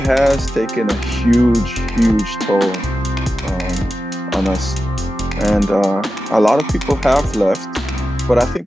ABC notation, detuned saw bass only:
X:1
M:4/4
L:1/8
Q:"Swing 16ths" 1/4=140
K:Cphr
V:1 name="Detuned saw bass" clef=bass
F,,,2 z2 C,, C,,2 F,,, | F,,,2 z3 C,,3 | F,,,2 z2 C,, C,,2 F,,, | F,,,2 z6 |
F,,,2 z2 C,, C,,2 F,,, |]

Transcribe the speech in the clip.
has taken a huge, huge toll um, on us, and uh, a lot of people have left, but I think